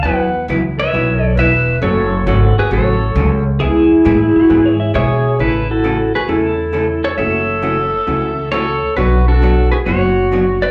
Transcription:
0.02 E2 E3 F#3 B3 E4 B4 F#5
0.48 C#2 E3 F#3 B3 E4 B4
0.78 B4 C#5 E5
0.93 B1 E3 F#3 B3 E4 B4
1.20 A4
1.25 D5
1.35 E1 E3 F#3 B3 E4 B4 E5
1.40 B4
1.81 F#1 C#3 F#3 A3 C#4 F#4 A4 C#5
2.26 G#1 C#3 F#3 A3 C#4 F#4 A4
2.57 F#4 G#4 B4, muted upright bass stroke
2.70 A1 C#3 F#3 A3 C#4 F#4 A4 C#5
3.15 C#2 C#3 F#3 A3 C#4 F#4
3.59 E2 E3 G#3 B3 E4 G#4
4.05 A2 E3 G#3 B3 E4 G#4
4.36 F#4, muted upright bass stroke
4.50 G#2 E3 G#3 B3 E4 G#4 B4
4.66 C#5
4.80 E5
4.94 B2 E3 G#3 B3 E4 G#4 C#5 E5
5.39 A1 C#3 E3 A3 C#4 E4 A4 B4
5.70 E4 F#4 A4
5.84 C#3 E3 A3 C#4 A4
6.15 F#4 G#4 B4
6.28 E2 C#3 E3 A3 C#4 E4 A4
6.72 C#3 E3 A3 C#4 A4
7.04 A4 C#5
7.18 F#1 C#3 E3 A3 C#4 F#4 A4 C#5 E5
7.62 C#3 E3 A3 C#4 F#4
8.07 C#2 C#3 E3 A3 C#4 F#4
8.52 C#3 E3 A3 C#4 F#4 A4 C#5
8.96 B1 B2 F#3 B3 D4 F#4 B4 C#5
9.28 D4 F#4 A4
9.42 B2 F#3 B3 D4 F#4 C#5
9.71 F#4 G#4 B4
9.86 F#1 B2 F#3 B3 D4 F#4 C#5
10.31 B2 F#3 B3 D4 F#4 C#5
10.62 B4 D5

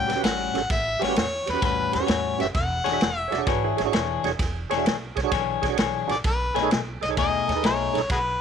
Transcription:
Already playing: A2 G3 C#4 F#4 G5
0.07 C#2 G4 B4, snare, ride
0.15 C#4 F#4 G4 B4
0.23 A1 A2 G3 C#4 F#4 F#5, snare, ride
0.54 A1 C#4 F#4 G4 A4, snare, ride
0.70 A1 E5, kick, snare, ride
0.99 A1 A2 G3 C#4 F#4 G4 B4 C#5, snare, ride
1.07 C#4 F#4 G4 B4
1.16 E2 C#5, snare, ride
1.46 E2 G4 B4, snare, ride
1.53 C#4 F#4 G4 B4
1.62 E2 A2 G3 C#4 F#4 B4, kick, snare, ride
1.92 E2 G4 B4 C#5, snare, ride
2.00 C#4 F#4 G4 B4
2.06 E2 A2 G3 C#4 F#4, snare, ride
2.38 F#1 C#4 F#4 G4 B4 E5, snare, ride
2.54 E1 F#5, kick, snare, ride
2.84 E1 E3 D4 G#4 C#5, snare, ride
2.92 D4 F#4 G#4 E5
3.01 E1, snare, ride
3.18 E5
3.28 F#4 G#4 C#5
3.32 E1 C#5 D5, snare, ride
3.38 D4 F#4 G#4 C#5
3.47 G#1 E3 D4 F#4 G#4 B4 C#5, kick, snare, ride
3.64 E4 G#4
3.77 G#1 G#4 C#5, snare, ride
3.85 D4 F#4 G#4 C#5
3.93 E1 E3 D4 G#4 C#5, snare, ride
4.24 E1 D4 F#4 G#4 C#5, snare, ride
4.39 E1, kick, snare, ride
4.69 E1 E3 D4 G#4 C#5, snare, ride
4.77 D4 F#4 G#4 E5
4.85 B1, snare, ride
5.16 B1 G#4 C#5, kick, snare, ride
5.23 D4 F#4 G#4 C#5
5.31 B1 E3 D4 G#4 C#5, kick, snare, ride
5.62 B1 G#4 C#5, kick, snare, ride
5.68 D4 F#4 G#4 C#5
5.77 B1 E3 D4 G#4 C#5, snare, ride
6.07 A#1 D4 F#4 G#4 C#5 D5, snare, ride
6.24 B1 B4, kick, snare, ride
6.54 B1 B2 A3 D#4 G#4 A4 C#5, snare, ride
6.62 D#4 G#4 A4 C#5
6.71 B1, snare, ride
7.01 B1 A4 C#5 D#5, snare, ride
7.08 D#4 G#4 A4 C#5
7.17 D#2 B2 A3 D#4 G#4 D#5, kick, snare, ride
7.47 D#2 A4 C#5, snare, ride
7.55 D#4 G#4 A4 B4
7.63 B1 B2 A3 D#4 G#4 C#5, snare, ride
7.93 B1 D#4 G#4 A4 C#5, snare, ride
8.10 B1 F#4 G#4 B4, kick, snare, ride

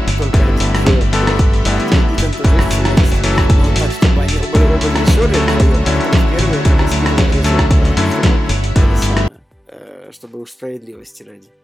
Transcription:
Already playing: E5
0.07 G1 G4 B5, open hi-hat
0.22 closed hi-hat
0.33 G1 D3 G3 A3 B3 E4, kick, closed hi-hat
0.60 G1, open hi-hat
0.75 cross-stick, closed hi-hat
0.86 kick, snare, closed hi-hat
1.01 G1, closed hi-hat
1.13 D3 G3 A3 B3 A4, open hi-hat
1.27 cross-stick, closed hi-hat
1.39 kick, closed hi-hat
1.53 closed hi-hat
1.65 G1 D3 G3 A3 B3 E4, open hi-hat
1.80 closed hi-hat
1.92 kick, snare, open hi-hat
2.18 F#1 F#4 A5, open hi-hat
2.33 closed hi-hat
2.44 F#1 E3 F#3 A3 C#4 E4, kick, closed hi-hat
2.59 cross-stick
2.71 F#1, open hi-hat
2.85 cross-stick, closed hi-hat
2.97 kick, snare, closed hi-hat
3.11 F#1, open hi-hat
3.23 E3 F#3 A3 C#4 A4, open hi-hat
3.38 kick, cross-stick, closed hi-hat
3.50 kick, closed hi-hat
3.64 closed hi-hat
3.76 A1, open hi-hat
3.90 closed hi-hat
4.02 kick, snare, closed hi-hat
4.17 F#2
4.28 E1, open hi-hat
4.43 closed hi-hat
4.54 D2 D3 F#3 A3 C#4 E4 C#5 F#5, kick, closed hi-hat
4.81 D2, open hi-hat
4.96 cross-stick, closed hi-hat
5.07 kick, snare, closed hi-hat
5.22 D2, closed hi-hat
5.33 D3 F#3 A3 C#4 A4, open hi-hat
5.48 cross-stick, closed hi-hat
5.60 kick, closed hi-hat
5.74 closed hi-hat
5.85 D2 D3 F#3 A3 C#4 E4, open hi-hat
6.01 closed hi-hat
6.13 kick, snare, open hi-hat
6.39 A1, open hi-hat
6.53 closed hi-hat
6.65 D2 D3 F#3 A3 C#4 E4, kick, closed hi-hat
6.79 cross-stick
6.92 D2, open hi-hat
7.06 cross-stick, closed hi-hat
7.18 kick, snare, closed hi-hat
7.32 D2, open hi-hat
7.44 D3 F#3 A3 C#4 A4, open hi-hat
7.59 kick, cross-stick, closed hi-hat
7.71 kick, closed hi-hat
7.85 closed hi-hat
7.97 F#2 D3 F#3 A3 C#4 E4, open hi-hat
8.11 closed hi-hat
8.23 kick, snare, closed hi-hat
8.49 G1 G4 B5, open hi-hat
8.64 closed hi-hat
8.75 G1 D3 G3 A3 B3 E4, kick, closed hi-hat
9.02 G1, open hi-hat
9.17 cross-stick, closed hi-hat

